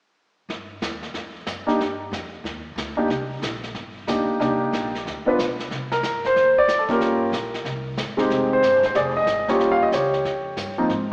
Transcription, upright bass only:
0.49 0.81 G2 medium
0.82 1.13 D#2 medium
1.14 1.46 F2 medium
1.46 1.78 F#2 medium
1.78 2.11 G2 medium
2.11 2.43 F2 medium
2.44 2.75 D#2 medium
2.76 3.07 D2 medium
3.08 3.41 C2 medium
3.42 3.74 A#1 medium
3.74 4.06 G1 medium
4.07 4.27 D2 medium
4.28 muted upright bass stroke soft
4.40 4.72 C2 medium
4.72 5.04 A#1 medium
5.05 5.37 D2 medium
5.38 5.70 B1 medium
5.71 6.02 C2 medium
6.03 6.34 G2 medium
6.36 6.67 D#2 medium
6.68 6.99 F2 medium
7.00 7.31 G2 medium
7.32 7.64 A#1 medium
7.65 7.96 C2 medium
7.97 8.29 G#1 medium
8.30 8.62 F1 medium
8.63 8.94 G1 medium
8.95 9.26 F1 medium
9.26 9.58 G#1 medium
9.59 9.91 D#2 medium
9.92 10.24 C#2 medium
10.24 10.56 F2 medium
10.57 10.89 G2 medium
10.89 11.13 G#2 medium

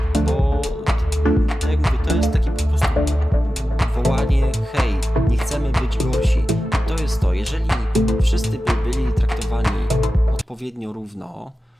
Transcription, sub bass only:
0.03 0.34 D2 medium
0.39 0.57 D2 medium
0.64 0.73 D1 medium
1.01 1.32 D2 medium
1.61 1.93 D2 loud
1.99 2.29 D2 medium
2.34 2.44 D1 medium
2.59 2.90 D2 loud
2.96 3.27 D2 loud
3.56 3.88 A1 loud
3.94 4.24 A1 medium
4.29 4.48 A1 medium
4.54 4.63 A2 medium
4.91 5.22 A1 medium
5.51 5.83 A1 loud
5.89 6.20 A1 medium
6.24 6.43 A1 medium
6.49 6.58 A2 medium
6.86 7.17 A1 medium
7.46 7.78 A1 loud
7.84 8.15 A1 medium
8.20 8.38 A1 medium
8.44 8.54 A2 medium
8.81 9.12 A1 loud
9.42 9.73 A1 loud
9.79 10.10 A1 medium
10.15 10.33 A1 medium

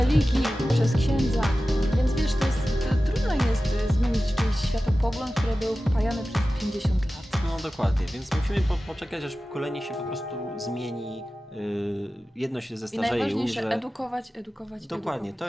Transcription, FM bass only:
0.21 0.41 A#1 medium
0.70 0.90 A#2 loud
1.19 1.39 F1 loud
1.68 1.88 F1 medium
2.17 2.38 F1 medium
2.67 2.87 D#1 loud
3.16 3.36 F1 loud
3.65 3.85 F1 medium
4.14 4.34 F1 medium
4.63 4.84 D#1 loud

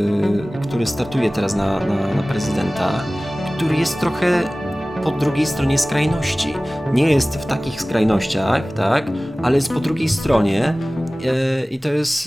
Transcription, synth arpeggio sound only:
0.00 0.21 F#2 medium
0.23 0.35 F#3 medium
0.54 0.66 C#3 medium
0.86 0.98 D2 medium
1.17 1.38 A3 medium
1.49 1.79 F#2 medium
1.81 1.93 F#3 loud
2.12 2.24 C#3 loud
2.44 2.56 D2 loud
2.75 2.96 A3 loud
3.07 3.37 F#2 medium
3.38 3.51 F#3 medium
3.70 3.82 C#3 loud
4.02 4.14 D2 loud
4.33 4.54 A3 loud
4.65 4.95 F#2 medium
4.96 5.09 F#3 loud
5.28 5.40 C#3 loud
5.60 5.72 D2 medium
5.91 6.11 A3 medium
6.23 6.53 F#2 medium
6.54 6.67 F#3 loud
6.86 6.98 C#3 loud
7.17 7.30 D2 loud
7.49 7.69 A3 loud
7.81 8.11 F#2 medium
8.12 8.24 F#3 medium
8.44 8.74 F#2 medium
8.75 8.96 A2 medium
9.07 9.37 F#2 loud
9.38 9.51 E2 loud
9.70 9.90 B3 loud
10.02 10.32 G2 medium
10.33 10.45 G3 loud
10.65 10.77 E3 loud
10.96 11.09 E2 medium
11.28 11.34 B3 medium

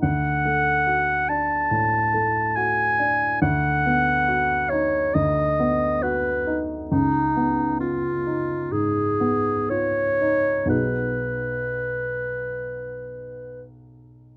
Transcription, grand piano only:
0.03 1.68 D2 medium
0.45 1.13 A3 soft
0.87 1.55 F#4 soft
1.29 1.97 D4 soft
1.71 2.39 A2 soft
2.14 2.82 A3 soft
2.57 3.25 F#4 soft
2.99 3.42 D4 soft
3.42 5.11 D2 medium
3.86 4.54 B3 soft
4.28 4.98 F#4 medium
4.72 5.42 D#4 soft
5.15 6.88 D2 soft
5.60 6.30 B3 soft
6.03 6.74 F#4 medium
6.47 6.91 D#4 medium
6.92 8.69 C#2 medium
7.37 8.09 B3 soft
7.81 8.54 F4 soft
8.27 9.01 D#4 soft
8.72 9.51 G#2 soft
9.20 10.01 B3 soft
9.72 10.51 F4 soft
10.21 10.66 D#4 soft
10.66 14.36 B1 soft
10.66 14.36 B3 soft
10.66 14.36 D#4 soft
10.66 14.36 F#4 soft
10.66 14.36 G#4 soft

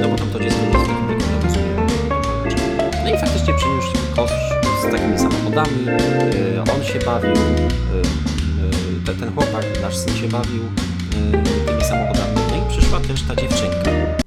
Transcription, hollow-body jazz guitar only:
0.75 0.87 C4 medium
0.75 0.86 C5 medium
0.89 1.09 A#3 medium
0.89 1.08 A#4 medium
1.09 1.21 A3 medium
1.09 1.21 A4 medium
1.23 1.43 G3 medium
1.23 1.43 G4 medium
1.44 1.55 F3 medium
1.44 1.55 F4 medium
1.55 1.76 G3 medium
1.55 1.76 G4 medium
1.78 1.89 A3 medium
1.78 1.89 A4 medium
1.90 2.10 A#3 medium
1.90 2.10 A#4 medium
2.10 2.42 C#4 medium
2.10 2.42 C#5 medium
2.79 2.93 E5 medium
2.93 3.13 F5 loud
3.13 3.26 D#5 loud
3.26 3.47 D5 medium
3.48 3.60 C#5 medium
3.62 4.13 C5 medium
4.18 4.29 D5 loud
4.31 4.50 D#5 loud
4.51 4.63 D5 loud
4.66 4.85 C5 medium
4.84 4.99 A#4 medium
4.99 5.19 A4 medium
5.20 5.31 C4 medium
5.33 5.53 D#4 medium
5.53 6.29 A4 medium
6.69 6.89 C#5 medium
6.89 7.33 B4 medium
9.42 9.62 C#5 medium
9.63 10.06 C5 medium
11.34 11.46 G4 loud
11.47 11.68 A#4 medium
11.68 11.80 D5 loud
11.81 11.92 D#5 medium
11.93 12.05 F5 loud
12.05 12.18 D#5 loud
12.18 12.37 D5 medium
12.36 12.50 A4 medium
12.50 13.05 G#4 medium
13.38 13.50 C5 loud
13.52 13.83 D5 medium
13.87 14.22 D#5 medium

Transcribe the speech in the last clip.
No bo tam to dziecko już jest w takim wieku, że rozumie dużo rzeczy. No i faktycznie przyniósł kosz z takimi samochodami, y, on się bawił, te, ten chłopak, nasz syn się bawił tymi samochodami. No i przyszła też ta dziewczynka